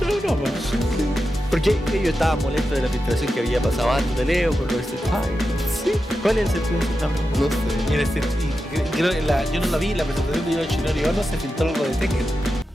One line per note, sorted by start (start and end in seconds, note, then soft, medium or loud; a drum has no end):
0.00 0.26 D#3 medium
0.00 0.78 F3 medium
0.00 0.27 D#4 medium
0.00 0.78 D#4 medium
0.00 0.29 F4 medium
0.00 0.30 G4 medium
0.00 0.78 G4 medium
0.00 0.32 D5 loud
0.00 0.78 D5 medium
0.00 snare medium
0.11 snare loud
0.11 closed hi-hat loud
0.11 closed hi-hat medium
0.20 shaker soft
0.26 0.78 D#3 medium
0.26 0.79 D#4 medium
0.26 0.79 F4 medium
0.26 kick loud
0.26 closed hi-hat medium
0.26 shaker medium
0.30 0.80 G4 medium
0.30 0.81 D5 loud
0.37 snare soft
0.46 snare loud
0.46 closed hi-hat medium
0.46 closed hi-hat loud
0.55 snare soft
0.55 snare medium
0.55 shaker soft
0.63 0.80 F1 medium
0.63 snare medium
0.63 closed hi-hat medium
0.63 shaker medium
0.72 snare soft
0.72 snare loud
0.72 closed hi-hat soft
0.78 1.68 G1 loud
0.78 1.65 G3 loud
0.78 4.83 G3 medium
0.78 4.83 B3 medium
0.78 1.66 D4 medium
0.78 1.68 F#4 medium
0.78 4.83 F#4 medium
0.78 4.83 A4 medium
0.78 kick loud
0.78 closed hi-hat medium
0.78 closed hi-hat loud
0.78 crash loud
0.83 1.68 A4 medium
0.83 1.69 B4 loud
0.90 snare soft
0.90 snare medium
0.99 closed hi-hat medium
0.99 shaker medium
1.16 snare loud
1.16 closed hi-hat loud
1.16 closed hi-hat medium
1.26 snare soft
1.26 snare medium
1.26 shaker soft
1.34 closed hi-hat medium
1.34 shaker medium
1.43 closed hi-hat soft
1.51 closed hi-hat medium
1.51 closed hi-hat loud
1.67 2.04 G1 medium
1.67 2.18 G3 medium
1.67 2.19 D4 medium
1.67 2.20 F#4 medium
1.67 kick loud
1.67 snare medium
1.67 closed hi-hat medium
1.67 shaker medium
1.71 2.21 A4 medium
1.71 2.22 B4 loud
1.87 snare loud
1.87 closed hi-hat loud
2.04 2.21 D1 medium
2.04 snare loud
2.04 snare soft
2.04 closed hi-hat medium
2.04 shaker medium
2.14 snare loud
2.14 closed hi-hat medium
2.14 closed hi-hat soft
2.19 3.09 G1 loud
2.19 3.06 G3 medium
2.19 3.08 D4 medium
2.19 3.09 F#4 medium
2.19 kick loud
2.19 closed hi-hat medium
2.24 3.09 A4 medium
2.24 3.10 B4 loud
2.32 snare medium
2.40 kick medium
2.40 closed hi-hat medium
2.40 shaker medium
2.58 snare loud
2.58 closed hi-hat loud
2.58 closed hi-hat medium
2.67 shaker soft
2.75 closed hi-hat medium
2.75 shaker medium
2.85 snare medium
2.93 closed hi-hat medium
3.08 3.59 G3 medium
3.08 3.60 D4 medium
3.08 3.62 F#4 medium
3.08 kick loud
3.08 closed hi-hat medium
3.08 shaker medium
3.12 3.62 A4 medium
3.12 3.63 B4 medium
3.20 snare soft
3.28 snare loud
3.28 closed hi-hat loud
3.28 closed hi-hat medium
3.46 4.15 G1 loud
3.46 closed hi-hat medium
3.46 shaker medium
3.55 snare soft
3.55 closed hi-hat soft
3.60 4.48 G3 loud
3.60 4.49 D4 medium
3.60 4.50 F#4 medium
3.60 kick loud
3.60 closed hi-hat medium
3.65 4.51 A4 medium
3.65 4.51 B4 loud
3.73 snare soft
3.73 snare medium
3.81 closed hi-hat medium
3.81 shaker medium
3.99 snare loud
3.99 closed hi-hat medium
4.08 snare medium
4.08 shaker soft
4.10 snare medium
4.17 4.33 G1 medium
4.17 closed hi-hat medium
4.17 shaker medium
4.26 closed hi-hat soft
4.34 4.68 G1 medium
4.34 closed hi-hat medium
4.50 4.86 G3 medium
4.50 4.86 D4 medium
4.50 4.86 F#4 medium
4.50 4.87 A4 medium
4.50 4.87 B4 loud
4.50 kick loud
4.50 snare medium
4.50 closed hi-hat medium
4.50 shaker medium
4.70 snare loud
4.70 closed hi-hat medium
4.70 closed hi-hat loud
4.87 8.54 A3 medium
4.87 8.54 C#4 medium
4.87 8.54 G#4 medium
4.87 8.54 B4 medium
4.87 snare soft
4.87 closed hi-hat medium
4.87 shaker medium
4.96 snare medium
4.96 closed hi-hat soft
5.02 5.57 A1 loud
5.02 5.90 A3 loud
5.02 5.90 E4 medium
5.02 5.91 G#4 medium
5.02 kick loud
5.02 closed hi-hat medium
5.06 5.92 B4 medium
5.06 5.93 C#5 loud
5.14 snare medium
5.23 kick medium
5.23 closed hi-hat medium
5.23 shaker medium
5.40 snare loud
5.40 closed hi-hat medium
5.50 snare medium
5.50 shaker soft
5.58 5.74 A1 medium
5.58 snare loud
5.58 closed hi-hat medium
5.58 shaker medium
5.76 closed hi-hat medium
5.84 snare loud
5.84 closed hi-hat medium
5.93 kick loud
5.93 snare medium
5.93 closed hi-hat medium
5.93 shaker medium
6.02 closed hi-hat medium
6.10 snare loud
6.10 closed hi-hat medium
6.21 snare medium
6.28 6.44 E1 medium
6.28 snare loud
6.28 closed hi-hat medium
6.28 shaker medium
6.37 snare soft
6.37 closed hi-hat soft
6.43 7.33 A1 loud
6.43 7.30 A3 loud
6.43 7.31 E4 medium
6.43 7.32 G#4 medium
6.43 kick loud
6.43 closed hi-hat medium
6.48 7.33 B4 medium
6.48 7.34 C#5 loud
6.55 snare soft
6.55 snare medium
6.64 closed hi-hat medium
6.64 shaker medium
6.81 snare loud
6.81 closed hi-hat medium
6.91 snare medium
6.91 shaker soft
6.99 closed hi-hat medium
6.99 shaker medium
7.09 closed hi-hat soft
7.16 closed hi-hat medium
7.31 7.68 A1 medium
7.31 7.83 A3 medium
7.31 7.84 E4 medium
7.31 7.85 G#4 medium
7.31 kick loud
7.31 snare medium
7.31 closed hi-hat medium
7.31 shaker medium
7.36 7.86 B4 medium
7.36 7.87 C#5 loud
7.51 snare loud
7.51 closed hi-hat medium
7.68 7.86 E1 medium
7.68 snare loud
7.68 snare soft
7.68 closed hi-hat medium
7.68 shaker medium
7.78 snare loud
7.78 closed hi-hat medium
7.78 closed hi-hat soft
7.84 8.57 A1 loud
7.84 8.55 A3 loud
7.84 8.56 E4 medium
7.84 8.57 G#4 medium
7.84 kick loud
7.84 closed hi-hat medium
7.89 8.58 B4 medium
7.89 8.59 C#5 loud
7.97 snare medium
8.05 kick medium
8.05 closed hi-hat medium
8.05 shaker medium
8.22 snare loud
8.22 closed hi-hat medium
8.32 shaker soft
8.40 closed hi-hat medium
8.40 shaker medium
8.49 snare medium
8.58 12.07 F3 medium
8.58 9.98 D#4 medium
8.58 12.07 G4 medium
8.58 12.07 D5 medium
8.58 closed hi-hat medium
8.72 9.24 D#3 medium
8.72 9.25 D#4 medium
8.72 9.26 F4 medium
8.72 kick loud
8.72 closed hi-hat medium
8.72 shaker medium
8.77 9.27 G4 medium
8.77 9.28 D5 loud
8.84 snare medium
8.93 snare loud
8.93 closed hi-hat medium
9.11 9.80 D#1 loud
9.11 closed hi-hat medium
9.11 shaker medium
9.20 snare soft
9.20 closed hi-hat soft
9.25 10.12 D#3 loud
9.25 10.14 D#4 medium
9.25 10.15 F4 medium
9.25 kick loud
9.25 closed hi-hat loud
9.25 closed hi-hat medium
9.30 10.15 G4 medium
9.30 10.16 D5 loud
9.37 snare medium
9.46 closed hi-hat medium
9.46 shaker medium
9.63 snare loud
9.63 closed hi-hat medium
9.63 closed hi-hat loud
9.73 snare medium
9.73 shaker soft
9.81 9.97 D#1 medium
9.81 closed hi-hat medium
9.81 shaker medium
9.99 10.33 D#1 medium
9.99 12.09 F4 medium
9.99 snare loud
9.99 closed hi-hat loud
9.99 closed hi-hat medium
10.08 snare soft
10.13 10.65 D#3 medium
10.13 10.67 D#4 medium
10.13 10.67 F4 medium
10.13 kick loud
10.13 snare medium
10.13 closed hi-hat medium
10.13 shaker medium
10.18 10.68 G4 medium
10.18 10.69 D5 loud
10.34 snare loud
10.34 closed hi-hat loud
10.34 closed hi-hat medium
10.52 snare soft
10.52 closed hi-hat medium
10.52 shaker medium
10.61 snare medium
10.61 closed hi-hat soft
10.67 11.21 D#1 loud
10.67 11.53 D#3 loud
10.67 11.55 D#4 medium
10.67 11.56 F4 medium
10.67 kick loud
10.67 closed hi-hat loud
10.67 closed hi-hat medium
10.71 11.57 G4 medium
10.71 11.57 D5 loud
10.79 snare medium
10.79 shaker soft
10.87 kick medium
10.87 snare loud
10.87 closed hi-hat medium
10.87 shaker medium
10.96 snare loud
10.96 closed hi-hat medium
11.05 snare loud
11.05 closed hi-hat loud
11.05 closed hi-hat medium
11.14 snare loud
11.14 snare medium
11.14 closed hi-hat medium
11.14 shaker soft
11.22 11.39 D#1 medium
11.22 closed hi-hat medium
11.22 shaker medium
11.31 snare medium
11.31 closed hi-hat soft
11.40 closed hi-hat medium
11.40 closed hi-hat loud
11.49 closed hi-hat soft
11.55 12.07 D#3 medium
11.55 12.08 D#4 medium
11.55 12.09 F4 medium
11.55 kick loud
11.55 closed hi-hat medium
11.55 shaker medium
11.59 12.09 G4 medium
11.59 12.10 D5 loud
11.67 snare soft
11.75 snare loud
11.75 closed hi-hat medium
11.75 closed hi-hat loud
11.85 snare medium
11.85 closed hi-hat soft
11.85 shaker soft
11.93 12.09 A#1 loud
11.93 closed hi-hat medium
11.93 shaker medium
12.02 snare soft
12.02 snare loud
12.02 closed hi-hat soft
12.08 12.62 G1 loud
12.08 12.62 G3 medium
12.08 12.62 B3 medium
12.08 12.62 D4 medium
12.08 12.62 F#4 medium
12.08 12.62 A4 medium
12.08 kick loud
12.08 closed hi-hat medium
12.08 crash medium
12.08 ride bell medium
12.12 12.62 A4 medium
12.12 12.62 B4 loud
12.19 snare soft
12.19 snare medium
12.28 closed hi-hat medium
12.28 ride bell soft
12.28 shaker medium
12.45 snare loud
12.45 closed hi-hat medium
12.45 closed hi-hat loud
12.45 ride bell medium
12.54 snare soft
12.54 snare medium
12.54 shaker soft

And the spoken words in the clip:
broma. No sé. Porque ellos estaban molestos de la filtración que había pasado antes de Leo por los Street Fighter. Sí. ¿Cuál es el sentido de hacer una broma así? No sé. Y, en este- y- y creo que la, yo no la vi, la presentación de Yoshinori Ono se filtró algo de Tekken